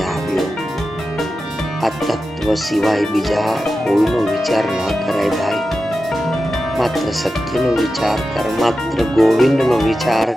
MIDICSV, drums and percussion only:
0, 0, Header, 1, 2, 480
1, 0, Start_track
1, 0, Key_signature, -3, "major"
1, 0, Tempo, 410116
1, 1877, Time_signature, 4, 2, 24, 8
1, 11978, End_track
2, 0, Start_track
2, 0, Title_t, "Drums"
2, 197, Note_on_c, 9, 42, 57
2, 314, Note_off_c, 9, 42, 0
2, 322, Note_on_c, 9, 42, 53
2, 439, Note_off_c, 9, 42, 0
2, 445, Note_on_c, 9, 42, 53
2, 447, Note_on_c, 9, 38, 99
2, 562, Note_off_c, 9, 42, 0
2, 564, Note_off_c, 9, 38, 0
2, 688, Note_on_c, 9, 42, 50
2, 799, Note_off_c, 9, 42, 0
2, 799, Note_on_c, 9, 42, 52
2, 914, Note_on_c, 9, 36, 88
2, 916, Note_off_c, 9, 42, 0
2, 916, Note_on_c, 9, 42, 51
2, 1031, Note_off_c, 9, 36, 0
2, 1033, Note_off_c, 9, 42, 0
2, 1154, Note_on_c, 9, 42, 52
2, 1272, Note_off_c, 9, 42, 0
2, 1391, Note_on_c, 9, 42, 51
2, 1392, Note_on_c, 9, 38, 92
2, 1508, Note_off_c, 9, 42, 0
2, 1509, Note_off_c, 9, 38, 0
2, 1625, Note_on_c, 9, 42, 50
2, 1742, Note_off_c, 9, 42, 0
2, 1760, Note_on_c, 9, 42, 50
2, 1859, Note_off_c, 9, 42, 0
2, 1859, Note_on_c, 9, 42, 45
2, 1868, Note_on_c, 9, 36, 86
2, 1976, Note_off_c, 9, 42, 0
2, 1985, Note_off_c, 9, 36, 0
2, 2110, Note_on_c, 9, 42, 54
2, 2228, Note_off_c, 9, 42, 0
2, 2235, Note_on_c, 9, 42, 47
2, 2352, Note_off_c, 9, 42, 0
2, 2358, Note_on_c, 9, 42, 48
2, 2360, Note_on_c, 9, 38, 95
2, 2476, Note_off_c, 9, 42, 0
2, 2477, Note_off_c, 9, 38, 0
2, 2598, Note_on_c, 9, 42, 48
2, 2715, Note_off_c, 9, 42, 0
2, 2835, Note_on_c, 9, 36, 83
2, 2842, Note_on_c, 9, 42, 50
2, 2952, Note_off_c, 9, 36, 0
2, 2959, Note_off_c, 9, 42, 0
2, 3087, Note_on_c, 9, 42, 49
2, 3204, Note_off_c, 9, 42, 0
2, 3204, Note_on_c, 9, 42, 52
2, 3318, Note_off_c, 9, 42, 0
2, 3318, Note_on_c, 9, 42, 51
2, 3320, Note_on_c, 9, 38, 86
2, 3435, Note_off_c, 9, 42, 0
2, 3437, Note_off_c, 9, 38, 0
2, 3566, Note_on_c, 9, 42, 50
2, 3683, Note_off_c, 9, 42, 0
2, 3684, Note_on_c, 9, 42, 53
2, 3801, Note_off_c, 9, 42, 0
2, 3802, Note_on_c, 9, 36, 89
2, 3806, Note_on_c, 9, 42, 47
2, 3919, Note_off_c, 9, 36, 0
2, 3923, Note_off_c, 9, 42, 0
2, 4058, Note_on_c, 9, 42, 57
2, 4174, Note_off_c, 9, 42, 0
2, 4174, Note_on_c, 9, 42, 56
2, 4287, Note_off_c, 9, 42, 0
2, 4287, Note_on_c, 9, 42, 57
2, 4288, Note_on_c, 9, 38, 91
2, 4404, Note_off_c, 9, 42, 0
2, 4406, Note_off_c, 9, 38, 0
2, 4524, Note_on_c, 9, 42, 50
2, 4641, Note_off_c, 9, 42, 0
2, 4646, Note_on_c, 9, 42, 55
2, 4761, Note_off_c, 9, 42, 0
2, 4761, Note_on_c, 9, 42, 55
2, 4762, Note_on_c, 9, 36, 96
2, 4878, Note_off_c, 9, 42, 0
2, 4880, Note_off_c, 9, 36, 0
2, 4889, Note_on_c, 9, 38, 29
2, 5003, Note_on_c, 9, 42, 53
2, 5006, Note_off_c, 9, 38, 0
2, 5121, Note_off_c, 9, 42, 0
2, 5248, Note_on_c, 9, 42, 54
2, 5249, Note_on_c, 9, 38, 89
2, 5365, Note_off_c, 9, 42, 0
2, 5366, Note_off_c, 9, 38, 0
2, 5493, Note_on_c, 9, 42, 54
2, 5610, Note_off_c, 9, 42, 0
2, 5611, Note_on_c, 9, 42, 54
2, 5728, Note_off_c, 9, 42, 0
2, 5728, Note_on_c, 9, 36, 84
2, 5731, Note_on_c, 9, 42, 52
2, 5845, Note_off_c, 9, 36, 0
2, 5848, Note_off_c, 9, 42, 0
2, 5980, Note_on_c, 9, 42, 60
2, 6097, Note_off_c, 9, 42, 0
2, 6100, Note_on_c, 9, 42, 55
2, 6217, Note_off_c, 9, 42, 0
2, 6220, Note_on_c, 9, 42, 52
2, 6221, Note_on_c, 9, 38, 92
2, 6337, Note_off_c, 9, 42, 0
2, 6339, Note_off_c, 9, 38, 0
2, 6458, Note_on_c, 9, 42, 50
2, 6575, Note_off_c, 9, 42, 0
2, 6690, Note_on_c, 9, 36, 90
2, 6698, Note_on_c, 9, 42, 50
2, 6807, Note_off_c, 9, 36, 0
2, 6815, Note_off_c, 9, 42, 0
2, 6933, Note_on_c, 9, 42, 50
2, 7050, Note_off_c, 9, 42, 0
2, 7062, Note_on_c, 9, 42, 47
2, 7179, Note_off_c, 9, 42, 0
2, 7182, Note_on_c, 9, 38, 48
2, 7299, Note_off_c, 9, 38, 0
2, 7308, Note_on_c, 9, 48, 48
2, 7420, Note_on_c, 9, 45, 65
2, 7425, Note_off_c, 9, 48, 0
2, 7537, Note_off_c, 9, 45, 0
2, 7546, Note_on_c, 9, 43, 70
2, 7651, Note_on_c, 9, 36, 86
2, 7658, Note_on_c, 9, 42, 48
2, 7663, Note_off_c, 9, 43, 0
2, 7768, Note_off_c, 9, 36, 0
2, 7775, Note_off_c, 9, 42, 0
2, 7904, Note_on_c, 9, 42, 57
2, 8014, Note_off_c, 9, 42, 0
2, 8014, Note_on_c, 9, 42, 53
2, 8131, Note_off_c, 9, 42, 0
2, 8137, Note_on_c, 9, 42, 56
2, 8138, Note_on_c, 9, 38, 100
2, 8254, Note_off_c, 9, 42, 0
2, 8255, Note_off_c, 9, 38, 0
2, 8382, Note_on_c, 9, 42, 52
2, 8498, Note_off_c, 9, 42, 0
2, 8498, Note_on_c, 9, 42, 60
2, 8611, Note_on_c, 9, 36, 94
2, 8613, Note_off_c, 9, 42, 0
2, 8613, Note_on_c, 9, 42, 58
2, 8728, Note_off_c, 9, 36, 0
2, 8730, Note_off_c, 9, 42, 0
2, 8734, Note_on_c, 9, 38, 28
2, 8852, Note_off_c, 9, 38, 0
2, 8859, Note_on_c, 9, 42, 56
2, 8976, Note_off_c, 9, 42, 0
2, 9099, Note_on_c, 9, 42, 58
2, 9100, Note_on_c, 9, 38, 88
2, 9216, Note_off_c, 9, 42, 0
2, 9217, Note_off_c, 9, 38, 0
2, 9341, Note_on_c, 9, 42, 54
2, 9447, Note_off_c, 9, 42, 0
2, 9447, Note_on_c, 9, 42, 59
2, 9564, Note_off_c, 9, 42, 0
2, 9569, Note_on_c, 9, 36, 90
2, 9573, Note_on_c, 9, 42, 53
2, 9686, Note_off_c, 9, 36, 0
2, 9690, Note_off_c, 9, 42, 0
2, 9816, Note_on_c, 9, 42, 60
2, 9933, Note_off_c, 9, 42, 0
2, 9933, Note_on_c, 9, 42, 55
2, 10049, Note_off_c, 9, 42, 0
2, 10049, Note_on_c, 9, 42, 54
2, 10050, Note_on_c, 9, 38, 95
2, 10166, Note_off_c, 9, 42, 0
2, 10167, Note_off_c, 9, 38, 0
2, 10292, Note_on_c, 9, 42, 54
2, 10409, Note_off_c, 9, 42, 0
2, 10524, Note_on_c, 9, 36, 96
2, 10524, Note_on_c, 9, 42, 55
2, 10641, Note_off_c, 9, 36, 0
2, 10641, Note_off_c, 9, 42, 0
2, 10766, Note_on_c, 9, 42, 51
2, 10883, Note_off_c, 9, 42, 0
2, 10888, Note_on_c, 9, 42, 55
2, 10998, Note_off_c, 9, 42, 0
2, 10998, Note_on_c, 9, 42, 53
2, 11000, Note_on_c, 9, 38, 100
2, 11115, Note_off_c, 9, 42, 0
2, 11117, Note_off_c, 9, 38, 0
2, 11240, Note_on_c, 9, 42, 50
2, 11357, Note_off_c, 9, 42, 0
2, 11367, Note_on_c, 9, 42, 55
2, 11474, Note_on_c, 9, 36, 88
2, 11475, Note_off_c, 9, 42, 0
2, 11475, Note_on_c, 9, 42, 50
2, 11592, Note_off_c, 9, 36, 0
2, 11592, Note_off_c, 9, 42, 0
2, 11713, Note_on_c, 9, 42, 64
2, 11830, Note_off_c, 9, 42, 0
2, 11837, Note_on_c, 9, 42, 57
2, 11954, Note_off_c, 9, 42, 0
2, 11978, End_track
0, 0, End_of_file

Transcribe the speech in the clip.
આવ્યો આ તત્વ સિવાય બીજા કોઈનો વિચાર ન કરાય ભાઈ માત્ર સત્યનો વિચાર કર માત્ર ગોવિંદનો વિચાર